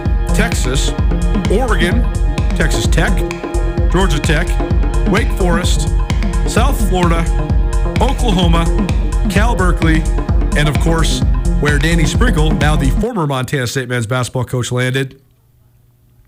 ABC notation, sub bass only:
X:1
M:4/4
L:1/8
Q:"Swing 16ths" 1/4=129
K:Fm
V:1 name="Sub bass" clef=bass
z F,,, z F,,, z F,,, z F,,, | z F,,, z F,,, z F,,, z F,,, | z F,,, z F,,, z F,,, z F,,, | z F,,, z F,,, z F,,, z F,,, |
z F,,, z F,,, z F,,, z F,,, | z F,,, z F,,, z E,,, z F,,, | z F,,, z F,,, z F,,, z F,,, |]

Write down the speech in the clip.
Texas, Oregon, Texas Tech, Georgia Tech, Wake Forest, South Florida, Oklahoma, Cal Berkeley, and of course, where Danny Sprinkle, now the former Montana State men's basketball coach, landed,